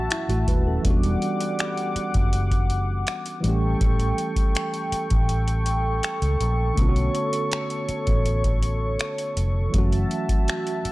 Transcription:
Already playing: A3 F#4 E5 A5
0.11 E4, finger snap, closed hi-hat
0.29 A1 A3 F#4, closed hi-hat
0.47 D#1 B4, kick, closed hi-hat
0.67 C#4 A4
0.81 E1 E3 G3 F#5 D6, kick, closed hi-hat
0.86 B3 D4
0.90 F#4
1.03 closed hi-hat
1.22 closed hi-hat
1.41 closed hi-hat
1.59 finger snap, closed hi-hat
1.77 closed hi-hat
1.96 muted fingered electric bass stroke, closed hi-hat
2.14 F#1, kick, closed hi-hat
2.33 closed hi-hat
2.51 kick, closed hi-hat
2.70 closed hi-hat
3.07 finger snap, closed hi-hat
3.26 closed hi-hat
3.41 A1 E3 G3 A4 G5 C#6, closed hi-hat
3.45 A3 C#4
3.49 G4
3.81 A1, kick, closed hi-hat
4.00 closed hi-hat
4.18 closed hi-hat
4.36 kick, closed hi-hat
4.55 finger snap, closed hi-hat
4.74 closed hi-hat
4.92 muted fingered electric bass stroke, closed hi-hat
5.10 A1, kick, closed hi-hat
5.29 closed hi-hat
5.48 closed hi-hat
5.66 closed hi-hat
6.03 finger snap, closed hi-hat
6.22 C#2, closed hi-hat
6.40 A#1, closed hi-hat
6.74 B1 D3 A3 C#5, kick, closed hi-hat
6.78 B3 C#4
6.82 F4
6.89 F#4
6.96 closed hi-hat
7.15 closed hi-hat
7.33 closed hi-hat
7.52 finger snap, closed hi-hat
7.70 closed hi-hat
7.89 muted fingered electric bass stroke, closed hi-hat
8.07 A1, kick, closed hi-hat
8.26 closed hi-hat
8.44 kick, closed hi-hat
8.63 closed hi-hat
8.99 finger snap, closed hi-hat
9.18 closed hi-hat
9.37 F1, closed hi-hat
9.70 F#1 E3 F#3 F#4 E5 A5, kick, closed hi-hat
9.74 A3 C#4
9.78 F#4
9.92 closed hi-hat
10.11 closed hi-hat
10.29 kick, closed hi-hat
10.48 finger snap, closed hi-hat
10.67 closed hi-hat
10.85 muted fingered electric bass stroke, closed hi-hat

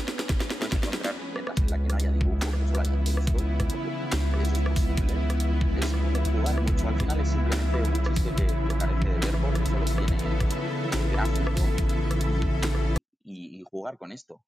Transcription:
Already playing: G#3 B3 C#4 G#4 B4
0.08 snare
0.19 snare, closed hi-hat
0.29 kick, snare, closed hi-hat
0.40 snare
0.50 snare
0.62 snare
0.72 kick, snare, closed hi-hat
0.83 snare
0.93 snare
1.04 snare, closed hi-hat
1.36 cross-stick
1.47 cross-stick
1.57 C#2 C#3 E3 B3 E4, kick, closed hi-hat
1.68 closed hi-hat
1.90 cross-stick, closed hi-hat
2.00 closed hi-hat
2.21 kick
2.42 snare, clap, closed hi-hat
2.53 cross-stick
2.75 cross-stick, closed hi-hat
2.85 C#2, closed hi-hat
3.06 open hi-hat
3.17 cross-stick
3.27 kick, closed hi-hat
3.38 closed hi-hat
3.60 kick, cross-stick, closed hi-hat
3.70 closed hi-hat
4.12 C#2, snare, clap, closed hi-hat
4.34 cross-stick
4.45 closed hi-hat
4.55 closed hi-hat
4.66 cross-stick
4.76 C#2, kick, open hi-hat
4.97 C#2, kick, closed hi-hat
5.09 closed hi-hat
5.30 cross-stick, closed hi-hat
5.40 closed hi-hat
5.61 kick
5.83 snare, clap, closed hi-hat
5.94 cross-stick
6.15 cross-stick, closed hi-hat
6.25 C#2, closed hi-hat
6.46 open hi-hat
6.58 cross-stick
6.68 kick, closed hi-hat
6.79 closed hi-hat
7.00 kick, cross-stick, closed hi-hat
7.10 C#2, closed hi-hat
7.53 snare, clap, closed hi-hat
7.74 cross-stick
7.85 closed hi-hat
7.95 closed hi-hat
8.06 cross-stick
8.11 A#1
8.16 kick, open hi-hat
8.38 A1 B3 A4, kick, closed hi-hat
8.49 closed hi-hat
8.70 cross-stick, closed hi-hat
8.80 closed hi-hat
9.02 kick
9.23 snare, clap, closed hi-hat
9.34 cross-stick
9.55 cross-stick, closed hi-hat
9.66 A1, closed hi-hat
9.87 open hi-hat
9.98 cross-stick
10.08 kick, closed hi-hat
10.19 closed hi-hat
10.40 kick, cross-stick, closed hi-hat
10.51 closed hi-hat
10.93 A1, snare, clap, closed hi-hat
11.14 cross-stick
11.25 closed hi-hat
11.36 closed hi-hat
11.47 cross-stick
11.57 A1, kick, open hi-hat
11.78 A1 C#4, kick, closed hi-hat
11.89 closed hi-hat
12.11 cross-stick, closed hi-hat
12.21 closed hi-hat
12.42 kick
12.63 snare, clap, closed hi-hat
12.75 cross-stick

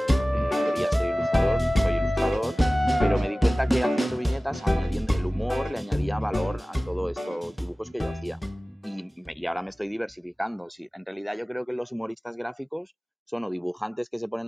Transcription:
Already playing: C5
0.08 C2 C3 D5, kick, cross-stick, closed hi-hat
0.35 D2 A2
0.51 A3 D4 F#4 A4 D5 F#5, closed hi-hat
0.76 D2 A2, closed hi-hat
0.92 E5, kick, closed hi-hat
1.18 E2 B2
1.33 E1 E2 B3 E4 G4 B4 E5 G5, kick, closed hi-hat
1.59 E2 B2, closed hi-hat
1.75 G1 G2 E5, kick, cross-stick, closed hi-hat
2.01 E2 B2
2.17 B3 E4 G4 B4 E5 G5, closed hi-hat
2.43 E2 B2, closed hi-hat
2.59 D2 D3 F#5, kick, snare
2.85 D2 A2, snare
3.00 A1 A2 A3 D4 F#4 A4 D5 F#5
3.42 C2 C3, kick, snare
3.68 D2 A2, snare
3.83 A3 D4 F#4 A4 D5 F#5
3.98 snare
4.10 D2 A2
4.25 kick, closed hi-hat
4.50 E2 B2
4.66 E1 E2 B3 E4 G4 B4 E5 G5, kick, closed hi-hat
4.92 E2 B2, closed hi-hat
5.09 G1 G2, kick, cross-stick, closed hi-hat
5.34 E2 B2
5.49 B3 E4 G4 B4 E5 G5, closed hi-hat
5.75 E2 B2, closed hi-hat
5.92 D2 D3, kick, closed hi-hat
6.17 D2 A2
6.33 A1 A2 A3 D4 F#4 A4 D5 F#5, closed hi-hat
6.58 closed hi-hat
6.73 C2 C3, kick, cross-stick, closed hi-hat
7.01 D2 A2
7.16 A3 D4 F#4 A4 D5 F#5, closed hi-hat
7.41 D2 A2, closed hi-hat
7.58 kick, closed hi-hat
7.84 E2 B2
8.00 E2 E3 B3 E4 G4 B4 E5 G5, kick, closed hi-hat
8.25 E2 B2, closed hi-hat
8.42 G2 G3, kick, cross-stick, closed hi-hat
8.68 E2 B2
8.83 B3 E4 G4 B4 E5 G5, closed hi-hat
9.09 E2 B2, closed hi-hat
9.25 D2 D3, kick, high tom
9.50 D2 A2, high tom
9.66 A1 A2 A3 D4 F#4 A4 D5 F#5, mid tom
9.92 mid tom
10.08 C2 C3, kick, mid tom
10.34 D2 A2, mid tom
10.49 A3 D4 F#4 A4 D5 F#5, floor tom
10.76 D2 A2, floor tom

